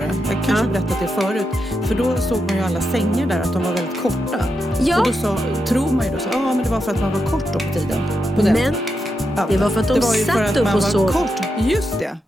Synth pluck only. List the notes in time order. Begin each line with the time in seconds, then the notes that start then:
0.43 C5
0.58 G4
0.89 C6
1.07 D#5
1.21 G4
1.39 D#5
1.53 C6
1.71 G4
1.85 F4
2.02 A4
2.17 D#5
2.34 F4
2.98 C5
3.13 F4
3.30 A4
3.44 D#5
3.62 F4
4.26 C5
4.41 F4
4.58 G4
4.72 D5
4.90 F4
5.54 A#4
5.68 F4
5.85 G4
6.00 D5
6.18 F4
6.81 A#4
6.96 F4
7.13 G4
7.28 D5
7.45 F4
8.09 A#4
8.23 F4
8.41 G4
8.55 D5
8.73 F4
9.36 A#4
9.50 G4
9.68 A4
9.83 D#5
10.01 G4
10.65 C5
10.79 G4
10.96 A4
11.11 C5
11.28 G4
11.43 D#5
11.92 D#5